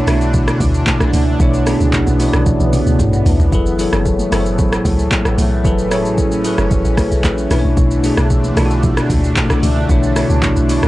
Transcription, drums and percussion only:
0.07 cross-stick, open hi-hat, shaker
0.21 shaker
0.34 kick, low conga, shaker
0.48 cross-stick, shaker
0.60 kick, open hi-hat, high conga, shaker
0.74 shaker
0.87 kick, clap, high conga, shaker
1.00 cross-stick, shaker
1.13 open hi-hat, high conga, low conga, shaker
1.40 kick, low conga, shaker
1.54 shaker
1.67 cross-stick, open hi-hat, shaker
1.80 shaker
1.93 kick, clap, shaker
2.07 high conga, shaker
2.20 open hi-hat, shaker
2.33 cross-stick, shaker
2.46 kick, high tom, low conga, shaker
2.60 high tom, shaker
2.73 open hi-hat, mid tom, high conga, shaker
2.87 shaker
2.99 kick, mid tom, high conga, shaker
3.13 mid tom, shaker
3.26 floor tom, open hi-hat, high conga, low conga, shaker
3.40 floor tom, shaker
3.52 kick, low conga, shaker
3.66 shaker
3.79 open hi-hat, shaker
3.93 cross-stick, shaker
4.06 kick, shaker
4.19 high conga, shaker
4.32 cross-stick, open hi-hat, shaker
4.46 shaker
4.59 kick, low conga, shaker
4.73 cross-stick, shaker
4.85 kick, open hi-hat, high conga, shaker
4.99 shaker
5.11 kick, clap, high conga, shaker
5.25 cross-stick, shaker
5.38 open hi-hat, high conga, low conga, shaker
5.65 kick, low conga, shaker
5.79 shaker
5.91 cross-stick, open hi-hat, shaker
6.05 shaker
6.18 kick, shaker
6.32 high conga, shaker
6.45 open hi-hat, shaker
6.58 cross-stick, shaker
6.71 kick, low conga, shaker
6.85 shaker
6.97 kick, cross-stick, open hi-hat, high conga, shaker
7.11 shaker
7.24 kick, clap, high conga, shaker
7.38 shaker
7.51 cross-stick, open hi-hat, high conga, low conga, shaker
7.77 kick, low conga, shaker
7.91 shaker
8.04 open hi-hat, shaker
8.17 cross-stick, shaker
8.30 kick, shaker
8.44 high conga, shaker
8.57 cross-stick, open hi-hat, shaker
8.70 shaker
8.83 kick, low conga, shaker
8.97 cross-stick, shaker
9.10 kick, open hi-hat, high conga, shaker
9.24 shaker
9.36 kick, clap, high conga, shaker
9.50 cross-stick, shaker
9.63 open hi-hat, high conga, low conga, shaker
9.90 kick, low conga, shaker
10.03 shaker
10.16 cross-stick, open hi-hat, shaker
10.30 shaker
10.43 kick, clap, low conga, shaker
10.56 high conga, shaker
10.69 open hi-hat, shaker
10.83 cross-stick, shaker

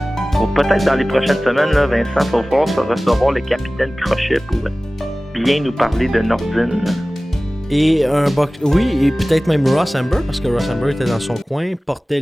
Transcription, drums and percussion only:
0.33 kick, closed hi-hat
0.79 snare, closed hi-hat
1.26 snare, closed hi-hat
1.73 kick, closed hi-hat
2.20 snare, closed hi-hat
2.66 snare, closed hi-hat
2.96 snare
3.07 snare
3.12 kick, ride
3.59 ride
4.06 snare, ride
4.36 ride
4.52 kick, ride
4.98 ride
5.45 snare, ride
5.92 kick, ride
6.39 ride
6.86 snare, ride
7.16 ride
7.33 kick, ride
7.80 ride
8.26 snare, ride
8.73 kick, crash
9.19 snare, ride
9.66 snare, ride
10.13 kick, ride
10.59 snare, ride
11.06 snare, ride
11.36 ride

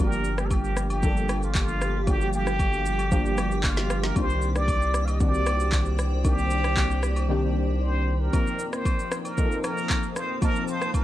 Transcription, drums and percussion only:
0.12 shaker
0.24 shaker
0.38 cross-stick, shaker
0.51 kick, high agogo, shaker
0.64 shaker
0.77 cross-stick, shaker
0.90 high agogo, shaker
1.03 kick, shaker
1.17 shaker
1.29 cross-stick, high agogo, shaker
1.43 shaker
1.55 kick, clap, high agogo, shaker
1.68 shaker
1.81 cross-stick, shaker
2.07 kick, high agogo, shaker
2.21 shaker
2.33 shaker
2.47 cross-stick, shaker
2.59 kick, high agogo, shaker
2.73 shaker
2.86 shaker
2.99 high agogo, shaker
3.12 kick, shaker
3.26 shaker
3.38 cross-stick, high agogo, shaker
3.51 shaker
3.63 kick, clap, high agogo, shaker
3.77 snare, shaker
3.90 cross-stick, shaker
4.03 snare
4.16 kick, high agogo, shaker
4.30 shaker
4.42 shaker
4.56 cross-stick, shaker
4.68 kick, high agogo, shaker
4.82 shaker
4.94 cross-stick, shaker
5.08 high agogo, shaker
5.20 kick, shaker
5.34 shaker
5.46 cross-stick, high agogo, shaker
5.60 shaker
5.72 kick, clap, high agogo, shaker
5.85 shaker
5.99 cross-stick, shaker
6.25 kick, high agogo, shaker
6.38 shaker
6.50 shaker
6.64 cross-stick, shaker
6.77 kick, clap, high agogo, shaker
6.91 shaker
7.03 cross-stick, shaker
7.16 high agogo, shaker
8.33 kick, high agogo, shaker
8.47 shaker
8.59 shaker
8.73 cross-stick, shaker
8.85 kick, high agogo, shaker
8.99 shaker
9.12 cross-stick, shaker
9.25 high agogo, shaker
9.38 kick, shaker
9.52 shaker
9.64 cross-stick, high agogo, shaker
9.78 shaker
9.90 kick, clap, high agogo, shaker
10.03 shaker
10.16 cross-stick, shaker
10.42 kick, high agogo, shaker
10.56 shaker
10.68 shaker
10.82 cross-stick, shaker
10.94 kick, high agogo, shaker

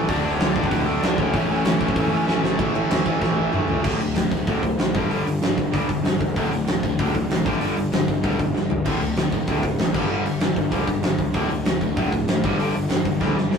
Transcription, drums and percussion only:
0.09 kick, open hi-hat
0.40 snare, open hi-hat
0.56 kick
0.64 kick
0.71 kick, open hi-hat
1.03 snare, open hi-hat
1.18 kick
1.34 kick, open hi-hat
1.65 snare, open hi-hat
1.81 kick
1.88 kick
1.96 kick, open hi-hat
2.28 snare
2.44 snare
2.59 kick, crash
2.75 crash
2.91 snare, crash
3.06 kick, crash
3.22 kick, snare
3.53 mid tom
3.68 floor tom
3.84 kick, crash
4.01 open hi-hat
4.16 snare, open hi-hat
4.32 kick, open hi-hat
4.47 kick, open hi-hat
4.63 kick, open hi-hat
4.79 snare, open hi-hat
4.95 kick, open hi-hat
5.11 open hi-hat
5.27 open hi-hat
5.43 snare, open hi-hat
5.58 kick, open hi-hat
5.74 kick, open hi-hat
5.89 kick, open hi-hat
6.05 snare, open hi-hat
6.21 kick, open hi-hat
6.36 kick, open hi-hat
6.52 open hi-hat
6.68 snare, open hi-hat
6.83 kick, open hi-hat
6.99 kick, open hi-hat
7.15 kick, open hi-hat
7.31 snare, open hi-hat
7.46 kick, open hi-hat
7.61 open hi-hat
7.77 open hi-hat
7.93 snare, open hi-hat
8.08 kick, open hi-hat
8.24 kick, open hi-hat
8.39 kick, open hi-hat
8.56 snare
8.70 floor tom
8.85 kick, open hi-hat, crash
9.01 open hi-hat
9.17 snare, open hi-hat
9.32 kick, open hi-hat
9.47 kick, open hi-hat
9.63 kick, open hi-hat
9.79 snare, open hi-hat
9.94 kick, crash
10.26 open hi-hat
10.41 snare, open hi-hat
10.56 kick, open hi-hat
10.72 kick, open hi-hat
10.87 kick, open hi-hat
11.03 snare, open hi-hat
11.18 kick, open hi-hat
11.34 kick, open hi-hat
11.50 open hi-hat
11.65 snare, open hi-hat
11.81 kick, open hi-hat
11.97 kick, open hi-hat
12.12 kick, open hi-hat
12.28 snare, open hi-hat
12.44 kick, open hi-hat
12.60 open hi-hat
12.75 open hi-hat
12.90 snare, open hi-hat
13.05 kick, open hi-hat
13.21 kick, snare
13.38 snare
13.53 snare

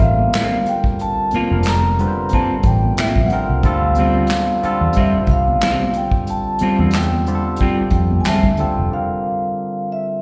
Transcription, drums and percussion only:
0.00 kick, muted conga
0.19 high conga
0.33 snare, clap, closed hi-hat
0.52 high conga, low conga
0.66 closed hi-hat, muted conga
0.84 kick
0.99 closed hi-hat, muted conga
1.31 closed hi-hat, muted conga, high conga
1.50 high conga
1.63 clap, closed hi-hat
1.67 snare
1.83 high conga
1.99 closed hi-hat, muted conga, low conga
2.29 closed hi-hat, muted conga, low conga
2.33 kick
2.63 kick, closed hi-hat, muted conga
2.83 high conga
2.97 snare, clap, closed hi-hat, muted conga
3.15 kick, high conga, low conga
3.30 closed hi-hat, muted conga
3.63 kick, closed hi-hat
3.95 closed hi-hat, muted conga, high conga
4.14 high conga
4.27 clap, closed hi-hat, muted conga
4.31 snare
4.48 high conga
4.63 closed hi-hat, muted conga, low conga
4.93 closed hi-hat, low conga
4.97 kick
5.27 kick, closed hi-hat
5.48 high conga
5.61 snare, clap, closed hi-hat
5.80 high conga, low conga
5.93 closed hi-hat, muted conga
6.11 kick
6.27 closed hi-hat
6.59 closed hi-hat, muted conga, high conga
6.78 high conga
6.91 clap, closed hi-hat
6.95 snare
7.12 high conga
7.26 closed hi-hat, high conga, low conga
7.56 closed hi-hat, muted conga, low conga
7.61 kick
7.90 kick, closed hi-hat, muted conga
8.11 high conga
8.24 snare, clap, closed hi-hat, muted conga
8.43 kick, high conga, low conga
8.57 closed hi-hat, muted conga

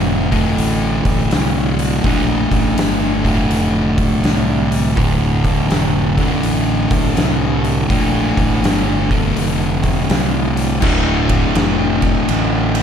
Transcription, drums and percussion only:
0.32 kick, open hi-hat
0.58 open hi-hat
1.05 kick, open hi-hat
1.31 snare, open hi-hat
1.79 open hi-hat
2.04 kick, open hi-hat
2.51 kick, open hi-hat
2.78 snare, open hi-hat
3.25 kick, open hi-hat
3.51 open hi-hat
3.98 kick, open hi-hat
4.24 snare, open hi-hat
4.72 open hi-hat
4.97 kick, open hi-hat
5.44 kick, open hi-hat
5.71 snare, open hi-hat
6.18 kick, open hi-hat
6.43 open hi-hat
6.91 kick, open hi-hat
7.17 snare, open hi-hat
7.64 open hi-hat
7.90 kick, open hi-hat
8.37 kick, open hi-hat
8.64 snare, open hi-hat
9.11 kick, open hi-hat
9.37 open hi-hat
9.83 kick, open hi-hat
10.10 snare, open hi-hat
10.57 open hi-hat
10.82 kick, crash
11.29 kick, ride
11.55 snare, ride
12.02 kick, ride
12.29 ride
12.75 ride

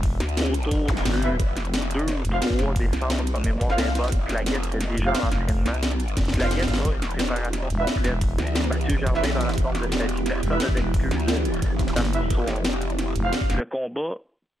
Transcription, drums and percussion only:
0.03 kick, closed hi-hat, open hi-hat
0.20 snare, closed hi-hat, ride
0.29 closed hi-hat
0.37 snare, closed hi-hat, ride
0.46 snare, closed hi-hat
0.54 closed hi-hat, ride
0.63 closed hi-hat
0.71 kick, closed hi-hat, ride
0.88 kick, snare, closed hi-hat, ride
0.97 snare, ride
1.05 snare, closed hi-hat, ride
1.14 snare, ride
1.22 closed hi-hat, ride
1.40 kick, closed hi-hat, ride
1.57 snare, closed hi-hat, ride
1.65 closed hi-hat
1.74 snare, closed hi-hat, ride
1.82 snare, closed hi-hat
1.91 closed hi-hat, ride
1.99 closed hi-hat
2.08 snare, closed hi-hat, ride
2.25 closed hi-hat, ride
2.42 snare, closed hi-hat, ride
2.50 kick
2.59 snare, closed hi-hat, ride
2.76 kick, closed hi-hat, open hi-hat
2.93 snare, closed hi-hat, ride
3.02 closed hi-hat
3.10 snare, closed hi-hat, ride
3.19 snare, closed hi-hat
3.27 closed hi-hat, ride
3.36 closed hi-hat
3.44 kick, closed hi-hat, ride
3.61 kick, closed hi-hat, ride
3.70 snare
3.78 snare, closed hi-hat, ride
3.87 ride
3.95 snare, closed hi-hat, ride
4.04 snare, ride
4.08 snare, ride
4.12 kick, closed hi-hat, ride
4.29 snare, closed hi-hat, ride
4.38 closed hi-hat
4.46 snare, closed hi-hat, ride
4.55 snare, closed hi-hat
4.63 closed hi-hat, ride
4.72 closed hi-hat
4.80 snare, closed hi-hat, ride
4.98 closed hi-hat, ride
5.14 snare, closed hi-hat, ride
5.23 kick
5.32 snare, closed hi-hat, ride
5.49 kick, closed hi-hat, open hi-hat
5.66 snare, closed hi-hat, ride
5.74 closed hi-hat
5.83 snare, closed hi-hat, ride
5.91 snare, closed hi-hat
6.00 closed hi-hat, ride
6.08 closed hi-hat
6.17 kick, snare, closed hi-hat, ride
6.25 snare, closed hi-hat
6.34 kick, snare, closed hi-hat, ride
6.40 snare
6.42 snare, ride
6.51 snare, closed hi-hat, ride
6.59 snare, ride
6.62 snare
6.68 snare, closed hi-hat, ride
6.74 snare
6.76 snare, ride
6.85 kick, closed hi-hat, ride
7.02 snare, closed hi-hat, ride
7.11 closed hi-hat
7.19 snare, closed hi-hat, ride
7.28 snare, closed hi-hat
7.36 closed hi-hat, ride
7.45 closed hi-hat
7.53 snare, closed hi-hat, ride
7.70 closed hi-hat, ride
7.87 snare, closed hi-hat, ride
7.96 kick
8.04 snare, closed hi-hat, ride
8.21 kick, closed hi-hat, open hi-hat
8.38 snare, closed hi-hat, ride
8.47 closed hi-hat
8.55 snare, closed hi-hat, ride
8.64 snare, closed hi-hat
8.72 closed hi-hat, ride
8.81 closed hi-hat
8.90 kick, closed hi-hat, ride
9.07 kick, closed hi-hat, ride
9.15 snare
9.24 snare, closed hi-hat, ride
9.32 ride
9.41 snare, closed hi-hat, ride
9.49 snare, ride
9.54 snare, ride
9.58 kick, closed hi-hat, ride
9.75 snare, closed hi-hat, ride
9.83 closed hi-hat
9.92 snare, closed hi-hat, ride
10.00 snare, closed hi-hat
10.09 closed hi-hat, ride
10.17 closed hi-hat
10.26 snare, closed hi-hat, ride
10.43 closed hi-hat, ride
10.60 snare, closed hi-hat, ride
10.69 kick
10.77 snare, closed hi-hat, ride
10.94 kick, closed hi-hat, open hi-hat
11.11 snare, closed hi-hat, ride
11.20 closed hi-hat
11.28 snare, closed hi-hat, ride
11.37 snare, closed hi-hat
11.45 closed hi-hat, ride
11.54 closed hi-hat
11.62 kick, closed hi-hat, ride
11.79 kick, snare, closed hi-hat, ride
11.88 snare, ride
11.96 snare, closed hi-hat, ride
12.05 snare, ride
12.13 closed hi-hat, ride
12.30 kick, closed hi-hat, ride
12.47 snare, closed hi-hat, ride
12.56 closed hi-hat
12.64 snare, closed hi-hat, ride
12.73 snare, closed hi-hat
12.82 closed hi-hat, ride
12.90 closed hi-hat
12.99 snare, closed hi-hat, ride
13.16 closed hi-hat, ride
13.33 snare, closed hi-hat, ride
13.41 kick
13.50 snare, closed hi-hat, ride

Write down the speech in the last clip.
autour du 2 ou 3 décembre, si ma mémoire est bonne. Claguette était déjà à l'entraînement. Claguette a une préparation complète. Mathieu Germain dans la forme de sa vie. Personne n'a d'excuses samedi soir. Le combat,